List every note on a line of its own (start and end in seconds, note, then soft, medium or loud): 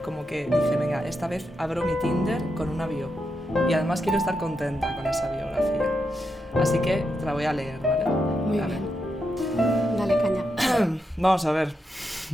0.00 0.52 F2 medium
0.00 0.48 F3 soft
0.00 0.52 A3 soft
0.00 0.52 C4 soft
0.00 0.52 D4 medium
0.00 0.53 E4 soft
0.00 0.26 C5 medium
0.00 0.52 D5 medium
0.00 0.54 E5 medium
0.46 2.00 B2 soft
0.46 2.02 F3 soft
0.52 2.04 A3 soft
0.52 1.84 D5 loud
0.57 2.06 D4 soft
1.81 2.77 B4 medium
2.03 3.54 E2 medium
2.03 3.54 D3 soft
2.03 3.54 G#3 soft
2.03 3.54 F4 medium
2.79 3.39 B4 soft
3.17 3.70 G#4 soft
3.49 6.53 A2 soft
3.53 6.55 E3 soft
3.53 5.54 G3 soft
3.53 3.67 C5 medium
3.60 6.59 C4 medium
4.08 4.85 A5 medium
4.83 5.04 G5 medium
5.05 5.59 E5 medium
5.56 6.55 G3 soft
5.56 6.56 A3 soft
5.56 6.57 D4 soft
5.56 5.81 D5 medium
5.80 6.40 C5 medium
6.53 8.05 C2 medium
6.53 8.06 G2 soft
6.53 8.05 D#3 soft
6.53 8.07 F3 soft
6.53 8.07 A#3 soft
6.53 7.79 C5 medium
6.58 8.08 D3 medium
7.84 8.08 D#5 medium
8.06 9.57 F2 medium
8.06 9.57 D#3 medium
8.06 9.58 G3 medium
8.06 9.55 A3 medium
8.06 9.58 D4 medium
8.06 9.30 F5 medium
8.83 9.19 A4 soft
9.02 9.35 G4 soft
9.21 9.44 F4 soft
9.39 9.65 D#4 medium
9.53 10.84 A#2 medium
9.53 10.84 A3 soft
9.59 10.84 C4 soft
9.59 10.12 E5 medium
9.64 10.84 D4 medium
10.09 10.77 D5 loud
10.73 10.84 E5 medium